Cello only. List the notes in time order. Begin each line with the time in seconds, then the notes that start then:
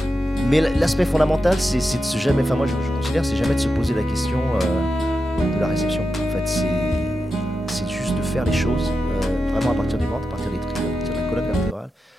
0.00 C#4
1.16 G#3
1.55 G#3
2.33 B3
3.09 C#4
3.86 B3
4.63 E4
5.40 D#4
6.16 D#4
7.32 G#3
7.70 G#3
8.48 B3
9.25 C#4
10.00 B3
10.77 D#4
11.53 C#4